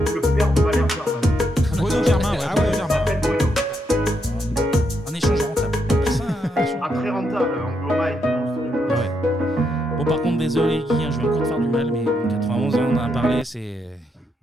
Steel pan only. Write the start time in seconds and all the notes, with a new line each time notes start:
0.23 A#4
0.57 G#4
1.07 A#4
1.40 A#4
2.06 B4
2.56 D#5
2.90 D#5
3.56 C#5
3.90 B4
4.73 A#4
5.23 G#4
5.57 A#4
5.90 G#4
6.57 F5
7.40 B4
7.90 D#5
8.23 D#5
8.90 C#5
9.23 B4
10.07 A#4
10.57 G#4
10.90 A#4
11.23 G#4
11.73 A#4
12.07 A#4
12.73 B4
13.23 D#5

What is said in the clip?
le père de Valère Germain. Ah, Bruno Germain, ouais, Ah Bruno Il Germain, s'appelle ouais. Bruno. Ouais, ben, un, un échange rentable on appelle ça un échange Ah, rentable. très rentable. Angloma était monstrueux. Ah ouais. Bon, par contre, désolé Guy, hein, je vais encore te faire du mal, mais bon, 91, hein, on en a parlé, c'est.